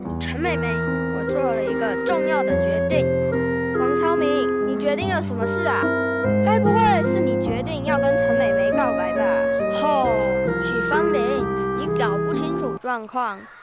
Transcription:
<<
  \new Staff \with { instrumentName = "Clarinet" } { \time 6/8 \key f \minor \tempo 4. = 48 r8 bes'4 c''8 bes'8 c''8 | des''8 c''8 bes'8 aes'4. | r8 bes'4 c''8 bes'8 c''8 | r8 des''4 ees''8 des''8 ees''8 |
c''8 bes'8 aes'8 g'8 aes'8 g'8 | }
  \new Staff \with { instrumentName = "Grand piano" } { \clef bass \time 6/8 \key f \minor e,8 e8 c'8 g'8 c'8 g8 | f,8 c8 c'8 f'8 c'8 aes8 | g,8 g8 <c' e'>8 aes,8 f8 <c' f'>8 | bes,,8 bes,8 bes8 des'8 bes8 g8 |
c,8 f8 <aes f'>8 c,8 e8 <bes des'>8 | }
>>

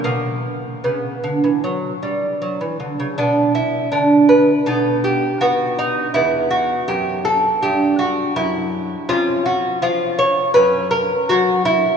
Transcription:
<<
  \new Staff \with { instrumentName = "Lute" } { \time 4/4 \key b \minor \tempo 4 = 81 << { ais4 b2 r4 | d'8 e'8 d'8 b'8 a'8 g'8 fis'8 dis'8 | e'8 fis'8 g'8 a'8 g'8 fis'8 e'4 | eis'8 fis'8 eis'8 cis''8 b'8 ais'8 fis'8 e'8 | } \\ { r1 | r2 dis'2 | b1 | cis'2 cis'2 | } >> }
  \new Staff \with { instrumentName = "Lute" } { \clef bass \time 4/4 \key b \minor b,4 cis8 d16 e16 fis8 g8 fis16 e16 d16 cis16 | b,4 d4 b,4 b4 | e,4 fis,4 g,4 fis,4 | eis,4 eis4 fis,4 fis4 | }
>>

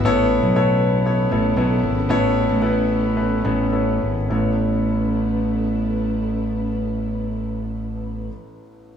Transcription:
<<
  \new Staff \with { instrumentName = "Grand piano" } { \time 4/4 \key a \major \tempo 4 = 102 <b e' a' cis''>8. r16 <b e' a' cis''>8. r16 <b e' a' cis''>8 <b e' a' cis''>8 <b e' a' cis''>8. r16 | <b e' a' cis''>8. r16 <b e' a' b'>8. r16 <b e' a' b'>8 <b e' a' cis''>8 <b e' a' cis''>8. r16 | <b e' a' cis''>1~ | <b e' a' cis''>1 | }
  \new Staff \with { instrumentName = "Grand piano" } { \clef bass \time 4/4 \key a \major a,4. r2 r8 | a,4. r2 r8 | a,,1~ | a,,1 | }
  \new Staff \with { instrumentName = "String section" } { \time 4/4 \key a \major << { <cis a e'>1~ | <cis a e'>1 | <cis a b e'>1~ | <cis a b e'>1 | } \\ { b1 | cis'1 | r1 | r1 | } >> }
  \new Staff \with { instrumentName = "Picked electric bass" } { \clef bass \time 4/4 \key a \major a,,8. b,,4.~ b,,16 a,,8 b,,8 gis,,8 | a,,8. a,,4.~ a,,16 a,,4 gis,,8 | a,,1~ | a,,1 | }
>>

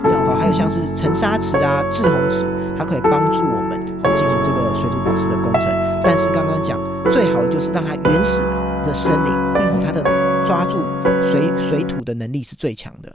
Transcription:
<<
  \new Staff \with { instrumentName = "Grand piano" } { \time 4/4 \key fis \minor \tempo 4 = 60 a'4. cis''8 b'4 a'8. r16 | cis''4. e''8 cis''4 b'8. r16 | b'4. d''8 cis''4 b'8. r16 | }
  \new Staff \with { instrumentName = "Grand piano" } { \time 4/4 \key fis \minor <fis e' a'>4 <fis e' a'>4 <fis e' a'>4 <fis e' a'>4 | <fis e' gis' a'>4 <fis e' a'>4 <fis e' a'>4 <fis e' a'>4 | <fis cis' b'>4 <fis cis' b'>4 <fis cis' b'>4 <fis cis' cis''>4 | }
  \new Staff \with { instrumentName = "Grand piano" } { \clef bass \time 4/4 \key fis \minor <fis,, fis,>1 | <fis,, fis,>1 | <cis, cis>1 | }
>>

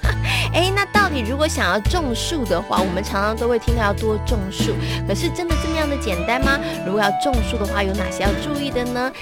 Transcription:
<<
  \new Staff \with { instrumentName = "Accordion" } { \time 6/8 \key e \dorian \tempo 4. = 66 << { cis'''2. | b''2.~ | b''2. | \key d \lydian fis''2.~ |
fis''2. | } \\ { <b' a''>2. | <a' g''>2. | <a' e''>2. | <d' e'>2.~ |
<d' e'>2. | } >> }
  \new Staff \with { instrumentName = "Electric slide guitar" } { \time 6/8 \key e \dorian r2. | r2. | r2. | \key d \lydian d''4 e''4. fis''8 |
d''8 cis''8 cis''8 d''4 r8 | }
  \new Staff \with { instrumentName = "Steel-string acoustic guitar" } { \time 6/8 \key e \dorian <a, e b cis' a'>4 <e b cis' a'>8 <a, e b cis' a'>4 <b cis' a'>8 | <g b d' a'>4 <g b d' a'>8 <g b d' a'>4 <b d' a'>8 | <e, b, e b e' a'>4 <e b e' a'>8 <e, b, e b e' a'>4 <e b e' a'>8 | \key d \lydian <d fis a d' e'>8 <a d' e'>8 <fis a d' e'>8 <d fis a d' e'>8 <fis a d' e'>8 <a d' e'>8 |
<d fis a d' e'>8 <a d' e'>8 <fis a d' e'>8 <d fis a d' e'>8 <fis a d' e'>8 <a d' e'>8 | }
  \new Staff \with { instrumentName = "Picked electric bass" } { \clef bass \time 6/8 \key e \dorian a,,4. e,4. | g,,4. d,4. | e,,4. b,,4. | \key d \lydian d,4. d4. |
d,4. d4. | }
  \new DrumStaff \with { instrumentName = "Drums" } \drummode { \time 6/8 <hh bd>8 hh8 hh8 <hh sn>8 hh8 hh8 | <hh bd>8 hh8 hh8 <hh sn>8 hh8 hh8 | <hh bd>8 hh8 <hh bd>8 <hh sn>8 hh8 hh8 | <cymc bd>8 hh8 hh8 <hh bd sn>8 hh8 hh8 |
<hh bd>8 hh8 hh8 <hh bd sn>8 hh8 hh8 | }
>>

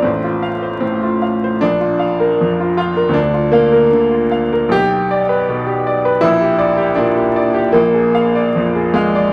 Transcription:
\new Staff \with { instrumentName = "Grand piano" } { \time 2/4 \key bes \major \tempo 4 = 77 << { a,,16 f'16 f''16 c''16 a,16 f'16 f''16 c''16 | bes,,16 f'16 f''16 bes'16 f,16 f'16 f''16 bes'16 | d,16 f'16 f''16 bes'16 d16 f'16 f''16 bes'16 | \key g \lydian b,,16 g'16 d''16 b'16 b,16 g'16 d''16 b'16 |
bes,,16 g'16 d''16 g'16 bes,16 g'16 d''16 g'16 | bes,,16 aes'16 f''16 d''16 f,16 aes'16 f''16 d''16 | } \\ { c'4 c'4 | d'4. f'8 | d'8 bes4. | g'2 |
e'4 d'8 r8 | bes4. aes8 | } >> }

